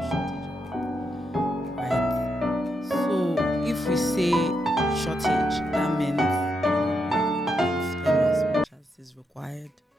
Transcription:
0.00 0.11 E1 medium
0.00 0.10 E2 medium
0.00 0.14 G3 soft
0.00 0.15 C#4 soft
0.00 0.12 E5 medium
0.00 0.11 G5 medium
0.11 1.31 F#1 medium
0.11 1.31 F#2 medium
0.11 0.73 G5 loud
0.72 1.31 B3 soft
0.72 1.31 D4 soft
0.72 1.31 F#4 soft
0.72 1.64 F#5 medium
1.34 1.90 F#1 medium
1.34 1.90 F#2 medium
1.34 1.88 A#3 soft
1.34 1.89 C#4 soft
1.34 1.89 F#4 soft
1.34 1.76 G#4 medium
1.34 1.78 G#5 medium
1.78 1.91 F#5 medium
1.91 2.42 B1 medium
1.91 2.40 E4 medium
1.91 2.43 E5 loud
2.41 2.88 F#3 medium
2.41 2.89 B3 soft
2.41 2.89 D4 medium
2.41 2.92 D5 medium
2.91 3.35 F#3 medium
2.91 3.35 B3 medium
2.91 3.35 C#4 medium
2.91 3.35 D4 medium
2.91 3.37 C#5 loud
3.37 3.84 D2 medium
3.37 3.83 D4 medium
3.37 3.85 D5 loud
3.85 4.30 F#3 medium
3.85 4.30 B3 medium
3.85 4.30 D4 medium
3.85 4.33 B4 medium
4.33 4.73 F#3 medium
4.33 4.74 B3 medium
4.33 4.74 D4 medium
4.33 4.65 B4 medium
4.33 4.66 B5 loud
4.66 4.77 A5 loud
4.77 5.24 D2 medium
4.77 5.22 G4 loud
4.77 5.24 G5 loud
5.24 5.71 F#3 medium
5.24 5.71 A3 medium
5.24 5.71 D4 medium
5.24 5.71 F#4 medium
5.24 5.74 F#5 loud
5.73 6.16 F#3 medium
5.73 6.16 A3 medium
5.73 6.16 D4 medium
5.73 6.16 E4 medium
5.73 6.19 E5 loud
6.18 6.65 F#2 medium
6.18 6.62 F#4 medium
6.18 6.65 F#5 loud
6.63 7.09 F#3 medium
6.63 7.09 A3 medium
6.63 7.10 D4 loud
6.63 7.12 D5 loud
7.11 7.57 F#3 medium
7.11 7.57 A3 medium
7.11 7.57 D4 medium
7.11 7.46 A4 medium
7.11 7.48 A5 loud
7.47 7.59 G5 loud
7.59 8.05 F2 medium
7.59 8.03 F4 loud
7.59 8.06 F5 loud
8.06 8.51 D3 medium
8.06 8.52 G#3 medium
8.06 8.52 A#3 medium
8.06 8.52 D#4 medium
8.06 8.55 D#5 loud
8.54 8.64 D3 medium
8.54 8.64 G#3 medium
8.54 8.64 A#3 medium
8.54 8.64 D4 medium
8.54 8.64 D5 loud

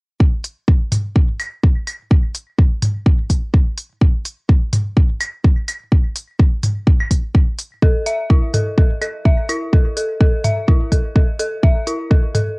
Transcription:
0.20 kick loud
0.44 open hi-hat medium
0.68 kick loud
0.92 mid tom medium
0.92 open hi-hat medium
1.16 kick loud
1.39 open hi-hat medium
1.39 claves medium
1.63 kick loud
1.87 open hi-hat medium
1.87 claves soft
2.11 kick loud
2.35 open hi-hat medium
2.58 kick loud
2.82 mid tom medium
2.82 open hi-hat medium
3.06 kick loud
3.30 kick medium
3.30 open hi-hat medium
3.54 kick loud
3.78 open hi-hat medium
4.01 kick loud
4.25 open hi-hat medium
4.49 kick loud
4.73 mid tom medium
4.73 open hi-hat medium
4.97 kick loud
5.20 open hi-hat medium
5.20 claves medium
5.44 kick loud
5.68 open hi-hat medium
5.68 claves soft
5.92 kick loud
6.16 open hi-hat medium
6.40 kick loud
6.63 mid tom medium
6.63 open hi-hat medium
6.87 kick loud
7.01 claves medium
7.11 kick medium
7.11 open hi-hat medium
7.35 kick loud
7.59 open hi-hat medium
7.82 7.88 A4 medium
7.82 kick loud
8.06 8.12 E5 loud
8.06 open hi-hat medium
8.30 8.38 E4 loud
8.30 kick loud
8.54 8.59 A4 medium
8.54 mid tom medium
8.54 open hi-hat medium
8.78 8.83 A4 medium
8.78 kick loud
9.01 9.07 A4 medium
9.01 open hi-hat medium
9.01 claves medium
9.25 9.31 E5 medium
9.25 kick loud
9.49 9.57 E4 medium
9.49 open hi-hat medium
9.49 claves soft
9.73 9.78 A4 medium
9.73 kick loud
9.97 10.02 A4 medium
9.97 open hi-hat medium
10.20 10.26 A4 medium
10.20 kick loud
10.44 10.50 E5 medium
10.44 mid tom medium
10.44 open hi-hat medium
10.68 10.76 E4 loud
10.68 kick loud
10.92 10.97 A4 medium
10.92 kick medium
10.92 open hi-hat medium
11.16 11.21 A4 medium
11.16 kick loud
11.39 11.45 A4 medium
11.39 open hi-hat medium
11.63 11.69 E5 loud
11.63 kick loud
11.87 11.95 E4 loud
11.87 open hi-hat medium
12.11 12.16 A4 medium
12.11 kick loud
12.35 12.40 A4 medium
12.35 mid tom medium
12.35 open hi-hat medium

